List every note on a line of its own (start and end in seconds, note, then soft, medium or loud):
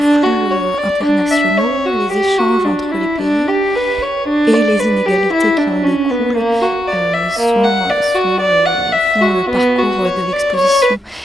0.00 0.21 D4 medium
0.23 0.50 F#4 medium
0.51 0.77 C#5 medium
0.78 1.04 D5 medium
1.04 1.30 D4 medium
1.31 1.58 E5 medium
1.58 1.84 C#5 medium
1.85 2.11 F#4 medium
2.12 2.37 G4 medium
2.38 2.64 F#4 medium
2.65 2.92 D4 medium
2.92 3.20 E4 medium
3.20 3.48 D4 medium
3.48 3.75 G4 medium
3.76 4.02 B4 medium
4.02 4.27 C#5 medium
4.28 4.53 D4 medium
4.53 4.79 D5 medium
4.79 5.05 B4 medium
5.06 5.32 G4 medium
5.33 5.58 E4 medium
5.58 5.84 D4 medium
5.84 6.10 C#4 medium
6.10 6.36 B3 medium
6.36 6.61 A#3 medium
6.62 6.88 F#4 medium
6.88 7.13 D5 medium
7.14 7.39 E5 medium
7.39 7.64 A#3 medium
7.64 7.90 F#5 medium
7.90 8.16 D5 medium
8.14 8.41 F#4 medium
8.40 8.67 D5 medium
8.66 8.94 F#5 medium
8.92 9.21 E5 medium
9.21 9.49 F#4 medium
9.49 9.77 B3 medium
9.78 10.05 F#4 medium
10.05 10.31 C#5 medium
10.33 10.58 D5 medium
10.56 10.82 C#5 medium
10.82 10.97 B4 medium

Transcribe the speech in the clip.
flux internationaux, les échanges entre les pays et les inégalités qui en découlent euh, font le parcours de l'exposition.